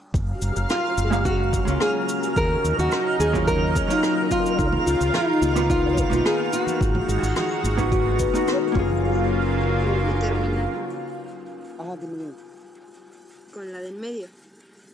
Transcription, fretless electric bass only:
0.14 0.32 F#1 medium
0.42 0.51 F#1 medium
0.57 0.65 F#1 medium
0.98 1.59 F#1 medium
1.68 1.76 C#2 medium
2.36 2.54 D#2 medium
2.64 2.73 D#2 medium
2.79 2.87 D#2 medium
3.20 3.81 D#2 medium
4.59 4.76 C#2 medium
4.87 4.95 C#2 medium
5.01 5.09 C#2 medium
5.42 6.03 C#2 medium
6.12 6.20 B1 medium
6.81 6.99 G#1 medium
7.09 7.18 G#1 medium
7.23 7.31 G#1 medium
7.64 8.25 G#1 medium
8.75 10.66 F#1 medium

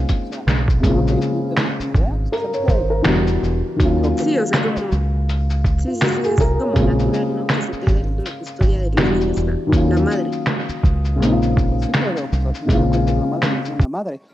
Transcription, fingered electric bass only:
0.47 0.79 B1 medium
0.84 1.16 A#1 loud
1.80 muted fingered electric bass stroke soft
1.95 2.27 G#1 medium
2.68 3.00 G#1 medium
3.06 3.38 E1 loud
3.43 3.61 E1 medium
3.80 4.12 D#2 medium
4.76 muted fingered electric bass stroke soft
4.92 5.83 C#2 loud
6.38 6.57 C2 medium
6.76 7.08 A#1 loud
7.73 muted fingered electric bass stroke soft
7.87 8.19 G#1 medium
8.62 9.00 G#1 medium
9.00 9.31 E1 loud
9.37 9.55 E1 medium
9.73 10.04 D#2 loud
10.69 muted fingered electric bass stroke soft
10.84 11.21 C#2 medium
11.21 11.84 A#1 loud
12.32 12.50 C2 medium
12.69 13.19 A#1 loud
13.80 13.85 G#1 medium

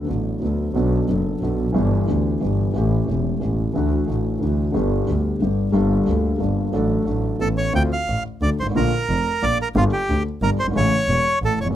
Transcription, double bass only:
0.09 0.40 A1 soft
0.43 0.74 D2 soft
0.76 1.07 B1 medium
1.09 1.40 F#1 soft
1.42 1.74 B1 soft
1.75 2.07 G1 medium
2.09 2.40 D2 soft
2.42 2.74 G1 soft
2.76 3.07 A1 medium
3.09 3.40 E1 soft
3.42 3.74 A1 soft
3.76 4.07 D2 medium
4.09 4.40 A1 soft
4.42 4.73 D2 soft
4.75 5.06 G1 medium
5.09 5.40 D2 soft
5.41 5.73 G1 soft
5.74 6.06 G1 medium
6.08 6.39 D2 soft
6.40 6.72 G1 soft
6.73 7.05 A1 medium
7.07 7.39 A1 soft
7.40 7.73 A1 soft
7.74 7.88 D2 medium
8.08 8.22 A1 soft
8.42 8.56 D2 soft
8.59 8.75 G#1 soft
8.76 8.90 A#1 medium
9.10 9.23 F1 soft
9.43 9.56 A#1 soft
9.76 9.90 G1 medium
10.09 10.23 D2 medium
10.42 10.56 G1 medium
10.58 10.74 G1 soft
10.75 10.89 A1 medium
11.09 11.23 E1 soft
11.42 11.56 A1 soft
11.59 11.75 F1 soft

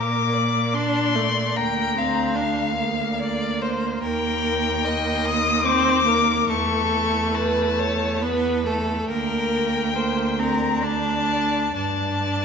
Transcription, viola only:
0.00 0.75 A#3 medium
0.74 1.17 D4 medium
1.15 1.57 A3 medium
1.56 1.96 A#3 medium
1.97 2.37 C4 medium
2.36 2.77 D4 medium
2.77 4.81 A#3 medium
4.84 5.66 A#3 medium
5.65 6.05 C4 medium
6.06 6.51 A#3 medium
6.50 8.23 A3 medium
8.22 8.66 B3 medium
8.66 9.11 A3 medium
9.10 9.95 A#3 medium
9.96 10.41 A#3 medium
10.39 10.84 C4 medium
10.83 11.75 D4 medium
11.76 12.45 D4 medium

